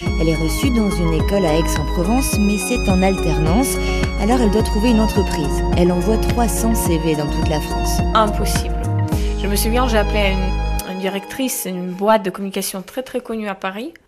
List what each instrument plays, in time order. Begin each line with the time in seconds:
Already playing: analog synth pad F3 F5, violin C#6
0.06 sub bass G#1, felt piano G#3, analog synth pad G#3, synth arpeggio sound G#4, kick, shaker
0.20 synth arpeggio sound B4
0.35 felt piano D#4, synth arpeggio sound G#5, shaker
0.49 synth arpeggio sound G#4, shaker
0.56 analog synth pad D#4
0.63 felt piano G#3, synth arpeggio sound G#5, kick, shaker
0.77 synth arpeggio sound G#4
0.91 sub bass G#1, synth arpeggio sound G#4, felt piano G#4, shaker
1.05 synth arpeggio sound B5
1.09 analog synth pad B4
1.19 felt piano G#3, synth arpeggio sound G#5, violin B5, kick, shaker
1.33 synth arpeggio sound D#5
1.47 felt piano D#4, synth arpeggio sound D#5, shaker
1.61 synth arpeggio sound G#4
1.75 synth arpeggio sound G#5, finger snap, kick, shaker
1.90 synth arpeggio sound G#4, shaker
2.04 synth arpeggio sound G#4, felt piano G#4, violin D#6, shaker
2.18 synth arpeggio sound B5
2.33 felt piano F#3, analog synth pad C#4, synth arpeggio sound F#4, kick, shaker
2.47 synth arpeggio sound G#4, analog synth pad G#4
2.61 felt piano C#4, synth arpeggio sound F#5, analog synth pad F#5, shaker
2.68 analog synth pad D#5
2.75 sub bass G#1, synth arpeggio sound F#4, shaker
2.89 felt piano F#3, synth arpeggio sound F#5, kick, shaker
3.03 synth arpeggio sound F#4
3.18 sub bass G#1, synth arpeggio sound F#4, felt piano F#4, shaker
3.32 synth arpeggio sound G#5
3.45 felt piano F#3, synth arpeggio sound F#5, violin C#6, kick, shaker
3.60 synth arpeggio sound C#5
3.74 felt piano C#4, synth arpeggio sound C#5, shaker
3.89 synth arpeggio sound F#4
4.02 felt piano F#3, synth arpeggio sound F#5, finger snap, kick, shaker
4.17 synth arpeggio sound F#4, shaker
4.31 felt piano F#4, synth arpeggio sound F#4, violin A#5, shaker
4.45 synth arpeggio sound G#5
4.59 sub bass G#1, felt piano F3, analog synth pad A#3, synth arpeggio sound F4, kick, shaker
4.73 synth arpeggio sound A#4
4.88 felt piano C#4, synth arpeggio sound F5, shaker
4.96 analog synth pad F4
5.02 synth arpeggio sound F4, shaker
5.15 felt piano F3, synth arpeggio sound F5, kick, shaker
5.30 synth arpeggio sound F4
5.44 sub bass G#1, synth arpeggio sound F4, felt piano F4, shaker
5.58 analog synth pad A#4 C#5, synth arpeggio sound A#5
5.72 felt piano F3, synth arpeggio sound F5, violin G#5, kick, shaker
5.86 synth arpeggio sound C#5
6.00 felt piano C#4, synth arpeggio sound C#5, shaker
6.14 synth arpeggio sound F4
6.29 felt piano F3, synth arpeggio sound F5, finger snap, kick, shaker
6.43 synth arpeggio sound F4, shaker
6.57 synth arpeggio sound F4, felt piano F4, violin A#5, shaker
6.71 synth arpeggio sound A#5
6.85 analog synth pad D#3, felt piano F3, synth arpeggio sound F4, kick, shaker
7.00 synth arpeggio sound A#4
7.14 felt piano D#4, synth arpeggio sound F5, shaker
7.28 sub bass G#1, synth arpeggio sound F4, shaker
7.42 felt piano F3, synth arpeggio sound F5, kick, shaker
7.56 synth arpeggio sound F4
7.70 sub bass G#1, synth arpeggio sound F4, felt piano F4, shaker
7.85 analog synth pad F5, synth arpeggio sound A#5
7.99 felt piano F3, synth arpeggio sound F5, kick, shaker
8.13 synth arpeggio sound D#5
8.27 felt piano F3, synth arpeggio sound D#5, shaker
8.42 synth arpeggio sound A#4
8.55 felt piano A#4, synth arpeggio sound A#5, finger snap, kick, shaker
8.70 synth arpeggio sound F4, shaker
8.84 sub bass G#2, felt piano D#4, synth arpeggio sound D#5, shaker
8.99 synth arpeggio sound A#5
9.12 sub bass G#1, analog synth pad G#3, felt piano G#3, synth arpeggio sound G#4, violin G#5, kick, crash
9.21 analog synth pad D#4
9.29 analog synth pad A#4
9.38 analog synth pad B4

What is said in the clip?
Elle est reçue dans une école à Aix-en-Provence, mais c'est en alternance. Alors elle doit trouver une entreprise. Elle envoie 300 CV dans toute la France. Impossible. Je me souviens, j'ai appelé une, une directrice, une boîte de communication très très connue à Paris.